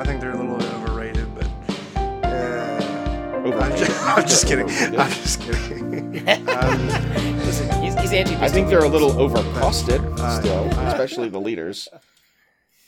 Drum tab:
CC |----------------|----------------|--------x-------|x---------------|
HH |----------------|----------------|----------------|--x-x-x-x-x-x-x-|
SD |----o-------o---|----o-------o---|----o--o--------|----o-------o---|
BD |o-----o-o-o---o-|o-----o---o-----|o-----o-o-------|o-----o-o-o---o-|

CC |----------------|
HH |x-x-x-x-x-x-x-x-|
SD |----o-------o---|
BD |------o-o-----o-|